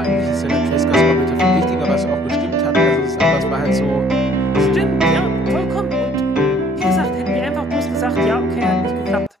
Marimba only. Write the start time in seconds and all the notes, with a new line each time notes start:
0.05 D5
0.50 E5
0.94 G4
1.40 F#5
1.85 D5
2.30 E5
2.75 G4
3.20 E5
3.65 C5
4.10 D5
4.55 G4
5.01 E5
5.46 C5
5.92 D5
6.37 G4
6.82 F#5
7.27 D5
7.71 E5
8.16 G4
8.61 F#5
9.07 D5